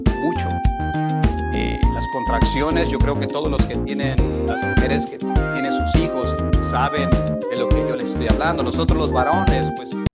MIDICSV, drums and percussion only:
0, 0, Header, 1, 2, 480
1, 0, Start_track
1, 0, Key_signature, -3, "major"
1, 0, Tempo, 588235
1, 1492, Time_signature, 4, 2, 24, 8
1, 8218, End_track
2, 0, Start_track
2, 0, Title_t, "Drums"
2, 51, Note_on_c, 9, 36, 101
2, 54, Note_on_c, 9, 39, 81
2, 57, Note_on_c, 9, 38, 110
2, 133, Note_off_c, 9, 36, 0
2, 136, Note_off_c, 9, 39, 0
2, 139, Note_off_c, 9, 38, 0
2, 171, Note_on_c, 9, 42, 52
2, 253, Note_off_c, 9, 42, 0
2, 291, Note_on_c, 9, 42, 67
2, 373, Note_off_c, 9, 42, 0
2, 413, Note_on_c, 9, 42, 47
2, 494, Note_off_c, 9, 42, 0
2, 526, Note_on_c, 9, 42, 77
2, 531, Note_on_c, 9, 36, 108
2, 607, Note_off_c, 9, 42, 0
2, 613, Note_off_c, 9, 36, 0
2, 651, Note_on_c, 9, 42, 61
2, 733, Note_off_c, 9, 42, 0
2, 773, Note_on_c, 9, 42, 62
2, 854, Note_off_c, 9, 42, 0
2, 889, Note_on_c, 9, 42, 52
2, 970, Note_off_c, 9, 42, 0
2, 1012, Note_on_c, 9, 36, 116
2, 1012, Note_on_c, 9, 39, 93
2, 1015, Note_on_c, 9, 38, 108
2, 1094, Note_off_c, 9, 36, 0
2, 1094, Note_off_c, 9, 39, 0
2, 1097, Note_off_c, 9, 38, 0
2, 1132, Note_on_c, 9, 42, 55
2, 1213, Note_off_c, 9, 42, 0
2, 1254, Note_on_c, 9, 46, 68
2, 1335, Note_off_c, 9, 46, 0
2, 1373, Note_on_c, 9, 42, 45
2, 1454, Note_off_c, 9, 42, 0
2, 1493, Note_on_c, 9, 36, 99
2, 1493, Note_on_c, 9, 42, 88
2, 1574, Note_off_c, 9, 36, 0
2, 1575, Note_off_c, 9, 42, 0
2, 1615, Note_on_c, 9, 42, 57
2, 1697, Note_off_c, 9, 42, 0
2, 1732, Note_on_c, 9, 42, 63
2, 1814, Note_off_c, 9, 42, 0
2, 1854, Note_on_c, 9, 42, 57
2, 1935, Note_off_c, 9, 42, 0
2, 1972, Note_on_c, 9, 36, 106
2, 1976, Note_on_c, 9, 39, 79
2, 1979, Note_on_c, 9, 38, 113
2, 2053, Note_off_c, 9, 36, 0
2, 2057, Note_off_c, 9, 39, 0
2, 2060, Note_off_c, 9, 38, 0
2, 2094, Note_on_c, 9, 42, 47
2, 2175, Note_off_c, 9, 42, 0
2, 2213, Note_on_c, 9, 42, 68
2, 2295, Note_off_c, 9, 42, 0
2, 2335, Note_on_c, 9, 42, 45
2, 2416, Note_off_c, 9, 42, 0
2, 2448, Note_on_c, 9, 42, 77
2, 2452, Note_on_c, 9, 36, 102
2, 2529, Note_off_c, 9, 42, 0
2, 2533, Note_off_c, 9, 36, 0
2, 2573, Note_on_c, 9, 42, 56
2, 2655, Note_off_c, 9, 42, 0
2, 2697, Note_on_c, 9, 42, 62
2, 2778, Note_off_c, 9, 42, 0
2, 2810, Note_on_c, 9, 42, 50
2, 2892, Note_off_c, 9, 42, 0
2, 2932, Note_on_c, 9, 36, 122
2, 2933, Note_on_c, 9, 39, 95
2, 2936, Note_on_c, 9, 38, 122
2, 3014, Note_off_c, 9, 36, 0
2, 3015, Note_off_c, 9, 39, 0
2, 3018, Note_off_c, 9, 38, 0
2, 3053, Note_on_c, 9, 42, 56
2, 3135, Note_off_c, 9, 42, 0
2, 3175, Note_on_c, 9, 46, 78
2, 3257, Note_off_c, 9, 46, 0
2, 3293, Note_on_c, 9, 42, 44
2, 3375, Note_off_c, 9, 42, 0
2, 3412, Note_on_c, 9, 36, 104
2, 3415, Note_on_c, 9, 49, 100
2, 3494, Note_off_c, 9, 36, 0
2, 3497, Note_off_c, 9, 49, 0
2, 3535, Note_on_c, 9, 42, 49
2, 3616, Note_off_c, 9, 42, 0
2, 3654, Note_on_c, 9, 42, 69
2, 3736, Note_off_c, 9, 42, 0
2, 3777, Note_on_c, 9, 42, 58
2, 3858, Note_off_c, 9, 42, 0
2, 3892, Note_on_c, 9, 36, 100
2, 3899, Note_on_c, 9, 39, 94
2, 3902, Note_on_c, 9, 38, 97
2, 3974, Note_off_c, 9, 36, 0
2, 3981, Note_off_c, 9, 39, 0
2, 3984, Note_off_c, 9, 38, 0
2, 4015, Note_on_c, 9, 42, 55
2, 4096, Note_off_c, 9, 42, 0
2, 4134, Note_on_c, 9, 42, 80
2, 4215, Note_off_c, 9, 42, 0
2, 4255, Note_on_c, 9, 42, 47
2, 4337, Note_off_c, 9, 42, 0
2, 4370, Note_on_c, 9, 42, 83
2, 4372, Note_on_c, 9, 36, 111
2, 4451, Note_off_c, 9, 42, 0
2, 4453, Note_off_c, 9, 36, 0
2, 4495, Note_on_c, 9, 42, 60
2, 4576, Note_off_c, 9, 42, 0
2, 4614, Note_on_c, 9, 42, 59
2, 4696, Note_off_c, 9, 42, 0
2, 4731, Note_on_c, 9, 42, 52
2, 4812, Note_off_c, 9, 42, 0
2, 4851, Note_on_c, 9, 36, 123
2, 4853, Note_on_c, 9, 39, 102
2, 4857, Note_on_c, 9, 38, 118
2, 4932, Note_off_c, 9, 36, 0
2, 4935, Note_off_c, 9, 39, 0
2, 4938, Note_off_c, 9, 38, 0
2, 4972, Note_on_c, 9, 42, 57
2, 5053, Note_off_c, 9, 42, 0
2, 5092, Note_on_c, 9, 46, 81
2, 5174, Note_off_c, 9, 46, 0
2, 5212, Note_on_c, 9, 42, 44
2, 5293, Note_off_c, 9, 42, 0
2, 5331, Note_on_c, 9, 36, 111
2, 5333, Note_on_c, 9, 42, 93
2, 5413, Note_off_c, 9, 36, 0
2, 5415, Note_off_c, 9, 42, 0
2, 5453, Note_on_c, 9, 42, 50
2, 5535, Note_off_c, 9, 42, 0
2, 5572, Note_on_c, 9, 42, 68
2, 5654, Note_off_c, 9, 42, 0
2, 5694, Note_on_c, 9, 42, 56
2, 5776, Note_off_c, 9, 42, 0
2, 5811, Note_on_c, 9, 36, 97
2, 5815, Note_on_c, 9, 39, 90
2, 5818, Note_on_c, 9, 38, 108
2, 5893, Note_off_c, 9, 36, 0
2, 5896, Note_off_c, 9, 39, 0
2, 5899, Note_off_c, 9, 38, 0
2, 5934, Note_on_c, 9, 42, 54
2, 6015, Note_off_c, 9, 42, 0
2, 6053, Note_on_c, 9, 42, 71
2, 6134, Note_off_c, 9, 42, 0
2, 6174, Note_on_c, 9, 42, 47
2, 6256, Note_off_c, 9, 42, 0
2, 6288, Note_on_c, 9, 42, 83
2, 6291, Note_on_c, 9, 36, 115
2, 6370, Note_off_c, 9, 42, 0
2, 6373, Note_off_c, 9, 36, 0
2, 6414, Note_on_c, 9, 42, 59
2, 6496, Note_off_c, 9, 42, 0
2, 6535, Note_on_c, 9, 42, 60
2, 6617, Note_off_c, 9, 42, 0
2, 6651, Note_on_c, 9, 42, 53
2, 6732, Note_off_c, 9, 42, 0
2, 6772, Note_on_c, 9, 36, 127
2, 6773, Note_on_c, 9, 39, 105
2, 6776, Note_on_c, 9, 38, 120
2, 6853, Note_off_c, 9, 36, 0
2, 6854, Note_off_c, 9, 39, 0
2, 6857, Note_off_c, 9, 38, 0
2, 6892, Note_on_c, 9, 42, 52
2, 6974, Note_off_c, 9, 42, 0
2, 7012, Note_on_c, 9, 46, 82
2, 7094, Note_off_c, 9, 46, 0
2, 7132, Note_on_c, 9, 42, 48
2, 7214, Note_off_c, 9, 42, 0
2, 7251, Note_on_c, 9, 42, 109
2, 7252, Note_on_c, 9, 36, 115
2, 7333, Note_off_c, 9, 36, 0
2, 7333, Note_off_c, 9, 42, 0
2, 7372, Note_on_c, 9, 42, 58
2, 7453, Note_off_c, 9, 42, 0
2, 7491, Note_on_c, 9, 42, 73
2, 7573, Note_off_c, 9, 42, 0
2, 7612, Note_on_c, 9, 42, 60
2, 7694, Note_off_c, 9, 42, 0
2, 7731, Note_on_c, 9, 36, 106
2, 7734, Note_on_c, 9, 39, 85
2, 7737, Note_on_c, 9, 38, 111
2, 7813, Note_off_c, 9, 36, 0
2, 7816, Note_off_c, 9, 39, 0
2, 7819, Note_off_c, 9, 38, 0
2, 7853, Note_on_c, 9, 42, 52
2, 7935, Note_off_c, 9, 42, 0
2, 7970, Note_on_c, 9, 42, 77
2, 8052, Note_off_c, 9, 42, 0
2, 8094, Note_on_c, 9, 42, 48
2, 8175, Note_off_c, 9, 42, 0
2, 8218, End_track
0, 0, End_of_file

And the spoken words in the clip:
mucho. Eh, las contracciones, yo creo que todos los que tienen, las mujeres que tienen sus hijos, saben de lo que yo les estoy hablando. Nosotros los varones, pues